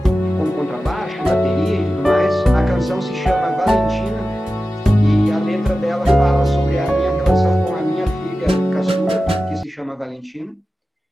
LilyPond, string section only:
\new Staff \with { instrumentName = "String section" } { \time 6/8 \key fis \minor \tempo 4. = 50 << { fis'2. | a'4. fis'4.~ | fis'4. eis'4. | fis'2. | } \\ { <e a>4. <cis d>4. | <d b>4. <e a>4. | <bis, gis>4. <cis b>4. | <cis a>2. | } >> }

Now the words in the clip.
com contrabaixo, bateria e tudo mais. A canção se chama Valentina, e a letra dela fala sobre a minha relação com a minha filha caçula, que se chama Valentina.